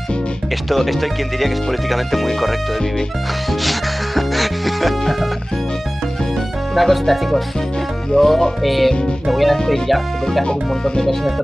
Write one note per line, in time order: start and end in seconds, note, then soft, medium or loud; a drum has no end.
0.08 0.36 A#1 medium
0.08 0.32 C#4 medium
0.08 0.33 F4 medium
0.08 0.33 A#4 medium
0.08 high conga medium
0.08 short guiro medium
0.26 high conga medium
0.26 short guiro medium
0.43 0.70 C#2 loud
0.43 cowbell medium
0.43 high conga medium
0.43 long guiro medium
0.60 low conga medium
0.76 1.04 D#2 loud
0.76 1.00 C#4 medium
0.76 1.00 F4 medium
0.76 1.01 A#4 medium
0.76 low conga medium
0.76 low timbale medium
0.76 short guiro medium
0.90 0.92 A4 medium
0.90 low conga loud
0.90 short guiro medium
0.94 1.10 A#4 medium
1.10 1.38 G#1 medium
1.10 1.26 D#5 medium
1.10 cowbell loud
1.10 high conga soft
1.10 long guiro medium
1.27 1.44 D#5 medium
1.44 1.72 G#1 medium
1.44 1.68 C4 medium
1.44 1.69 D#4 medium
1.44 1.69 G#4 medium
1.44 1.77 F5 medium
1.44 high conga medium
1.44 short guiro medium
1.61 short guiro medium
1.78 2.06 C2 medium
1.78 1.95 D#5 loud
1.78 cowbell medium
1.78 high conga soft
1.78 long guiro medium
1.95 2.12 F5 medium
2.12 2.40 D#2 loud
2.12 2.36 C4 medium
2.12 2.36 D#4 medium
2.12 2.36 G#4 medium
2.12 2.78 D#5 loud
2.12 high conga medium
2.12 short guiro medium
2.29 short guiro medium
2.46 2.74 G#1 medium
2.46 cowbell medium
2.46 high conga soft
2.80 3.08 G#1 medium
2.80 3.04 C4 medium
2.80 3.04 D#4 medium
2.80 3.04 G#4 medium
2.80 high conga medium
2.80 short guiro medium
2.97 short guiro medium
3.10 3.12 E5 medium
3.14 3.42 C2 loud
3.14 3.31 F5 loud
3.14 cowbell medium
3.14 high conga soft
3.14 long guiro medium
3.31 3.48 D#5 medium
3.48 3.75 D#2 loud
3.48 3.72 C4 medium
3.48 3.72 D#4 medium
3.48 3.65 G#4 medium
3.48 3.72 G#4 medium
3.48 high conga medium
3.48 low conga medium
3.48 low timbale medium
3.48 short guiro medium
3.61 3.63 E5 medium
3.65 3.82 F5 medium
3.65 low conga medium
3.65 short guiro medium
3.82 4.09 C#2 medium
3.82 3.99 D#5 loud
3.82 cowbell loud
3.82 high conga soft
3.82 long guiro medium
3.99 4.16 G#4 medium
4.13 4.40 C#4 medium
4.13 4.40 F4 medium
4.13 4.15 E5 medium
4.13 high conga medium
4.13 short guiro medium
4.17 4.44 C#2 medium
4.17 4.40 G#4 medium
4.17 4.33 F5 medium
4.33 4.50 D#5 loud
4.33 short guiro medium
4.50 4.77 F2 loud
4.50 4.66 G#4 medium
4.50 cowbell medium
4.50 high conga soft
4.50 long guiro medium
4.63 4.66 G4 medium
4.68 5.33 G#4 loud
4.84 5.11 G#1 loud
4.84 5.07 C#4 medium
4.84 5.08 F4 medium
4.84 5.08 G#4 medium
4.84 high conga medium
4.84 low timbale medium
4.84 short guiro medium
5.01 short guiro medium
5.18 5.45 A#1 loud
5.18 cowbell loud
5.18 high conga soft
5.18 long guiro medium
5.47 5.50 G5 medium
5.47 high conga medium
5.52 5.79 A#1 medium
5.52 5.75 C#4 medium
5.52 5.76 F4 medium
5.52 5.76 A#4 medium
5.52 5.68 G#5 loud
5.52 short guiro medium
5.69 5.85 D#5 medium
5.69 short guiro medium
5.85 5.99 C#2 loud
5.85 6.02 G#5 medium
5.85 cowbell medium
5.85 high conga soft
5.85 long guiro medium
6.02 6.18 C2 medium
6.02 6.19 F5 medium
6.02 high timbale loud
6.16 6.35 A#1 medium
6.16 6.43 C#4 medium
6.16 6.43 F4 medium
6.16 6.18 G5 medium
6.16 high conga medium
6.16 low conga medium
6.16 high timbale medium
6.16 short guiro medium
6.20 6.44 A#4 medium
6.20 6.36 G#5 medium
6.36 6.52 G#1 medium
6.36 6.53 F#5 loud
6.36 low timbale loud
6.36 short guiro medium
6.53 6.81 F#1 medium
6.53 7.01 C#4 medium
6.53 cowbell loud
6.53 high conga soft
6.53 long guiro medium
6.87 7.14 F#1 medium
6.87 7.11 C#4 medium
6.87 7.11 F#4 medium
6.87 7.11 A#4 medium
6.87 high conga medium
6.87 short guiro medium
7.04 7.31 C#4 loud
7.04 short guiro medium
7.21 7.49 A#1 loud
7.21 cowbell medium
7.21 high conga soft
7.21 long guiro medium
7.33 7.43 A#3 medium
7.44 7.49 C#4 medium
7.55 7.82 C#2 loud
7.55 7.79 C#4 medium
7.55 7.64 D#4 loud
7.55 7.79 F#4 medium
7.55 7.79 A#4 medium
7.55 high conga medium
7.55 short guiro medium
7.72 7.90 C#4 medium
7.72 short guiro medium
7.89 8.16 F#1 medium
7.89 8.05 A#3 loud
7.89 cowbell medium
7.89 high conga soft
7.89 long guiro medium
8.07 8.14 G#3 medium
8.23 8.50 F#1 medium
8.23 8.88 A#3 medium
8.23 8.47 C#4 medium
8.23 8.47 F#4 medium
8.23 8.47 A#4 medium
8.23 high conga medium
8.23 short guiro medium
8.40 short guiro medium
8.57 8.84 A#1 medium
8.57 cowbell medium
8.57 high conga soft
8.57 long guiro medium
8.91 9.18 C#2 loud
8.91 9.15 C#4 medium
8.91 9.15 F#4 medium
8.91 9.15 A#4 loud
8.91 high conga medium
8.91 low conga medium
8.91 short guiro medium
9.08 low conga medium
9.08 short guiro medium
9.25 9.52 A#1 medium
9.25 9.41 C#4 loud
9.25 cowbell loud
9.25 high conga soft
9.25 long guiro medium
9.43 9.74 D#4 loud
9.59 9.86 A#1 medium
9.59 9.83 C#4 medium
9.59 9.83 F4 medium
9.59 9.83 A#4 medium
9.59 high conga medium
9.59 short guiro medium
9.76 9.84 F4 loud
9.76 short guiro medium
9.93 10.20 C#2 loud
9.93 10.29 F4 loud
9.93 cowbell medium
9.93 high conga soft
9.93 long guiro medium
10.26 10.54 F2 loud
10.26 10.50 C#4 medium
10.26 10.43 C#4 medium
10.26 10.50 F4 medium
10.26 10.51 A#4 medium
10.26 high conga medium
10.26 short guiro medium
10.44 10.52 G#3 medium
10.44 short guiro medium
10.61 10.88 A#1 medium
10.61 10.93 A#3 medium
10.61 cowbell medium
10.61 high conga soft
10.61 long guiro medium
10.94 11.22 A#1 medium
10.94 11.18 C#4 medium
10.94 11.03 C#4 medium
10.94 11.19 F4 medium
10.94 11.19 A#4 medium
10.94 high conga medium
10.94 short guiro medium
11.12 11.39 C#4 medium
11.12 short guiro medium
11.29 11.39 C#2 loud
11.29 cowbell medium
11.29 high conga soft
11.29 long guiro medium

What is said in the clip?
Esto, esto hay quien diría que es políticamente muy incorrecto de vivir. Una cosita, chicos. Yo em, me voy a despedir ya, que tengo que hacer un montón de cosas esta